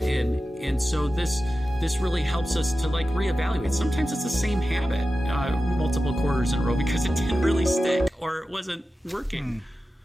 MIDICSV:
0, 0, Header, 1, 5, 480
1, 0, Start_track
1, 0, Tempo, 458015
1, 1904, Time_signature, 4, 2, 24, 8
1, 8468, End_track
2, 0, Start_track
2, 0, Title_t, "Synth texture"
2, 0, Program_c, 0, 99
2, 0, Note_on_c, 0, 80, 85
2, 8468, Note_off_c, 0, 80, 0
2, 8468, End_track
3, 0, Start_track
3, 0, Title_t, "Kalimba"
3, 0, Program_c, 1, 108
3, 7664, Note_on_c, 1, 66, 79
3, 7721, Note_off_c, 1, 66, 0
3, 7784, Note_on_c, 1, 64, 96
3, 7880, Note_off_c, 1, 64, 0
3, 7904, Note_on_c, 1, 66, 70
3, 8018, Note_off_c, 1, 66, 0
3, 8024, Note_on_c, 1, 73, 71
3, 8120, Note_off_c, 1, 73, 0
3, 8144, Note_on_c, 1, 66, 77
3, 8240, Note_off_c, 1, 66, 0
3, 8264, Note_on_c, 1, 73, 75
3, 8378, Note_off_c, 1, 73, 0
3, 8384, Note_on_c, 1, 54, 70
3, 8468, Note_off_c, 1, 54, 0
3, 8468, End_track
4, 0, Start_track
4, 0, Title_t, "Ambient pad"
4, 0, Program_c, 2, 92
4, 0, Note_on_c, 2, 49, 77
4, 219, Note_on_c, 2, 54, 76
4, 345, Note_on_c, 2, 59, 90
4, 1712, Note_on_c, 2, 64, 74
4, 5744, Note_off_c, 2, 64, 0
4, 6608, Note_on_c, 2, 63, 79
4, 7664, Note_off_c, 2, 63, 0
4, 8468, Note_off_c, 2, 49, 0
4, 8468, Note_off_c, 2, 54, 0
4, 8468, Note_off_c, 2, 59, 0
4, 8468, End_track
5, 0, Start_track
5, 0, Title_t, "Analog synth bass"
5, 0, Program_c, 3, 38
5, 0, Note_on_c, 3, 37, 97
5, 399, Note_off_c, 3, 37, 0
5, 704, Note_on_c, 3, 35, 84
5, 2559, Note_off_c, 3, 35, 0
5, 2624, Note_on_c, 3, 35, 86
5, 3759, Note_off_c, 3, 35, 0
5, 3824, Note_on_c, 3, 37, 101
5, 4239, Note_off_c, 3, 37, 0
5, 4544, Note_on_c, 3, 35, 81
5, 5679, Note_off_c, 3, 35, 0
5, 5744, Note_on_c, 3, 35, 81
5, 6399, Note_off_c, 3, 35, 0
5, 6464, Note_on_c, 3, 33, 80
5, 7418, Note_off_c, 3, 33, 0
5, 7424, Note_on_c, 3, 39, 82
5, 7544, Note_on_c, 3, 33, 83
5, 7560, Note_off_c, 3, 39, 0
5, 7624, Note_off_c, 3, 33, 0
5, 7664, Note_on_c, 3, 37, 95
5, 8079, Note_off_c, 3, 37, 0
5, 8384, Note_on_c, 3, 35, 81
5, 8468, Note_off_c, 3, 35, 0
5, 8468, End_track
0, 0, End_of_file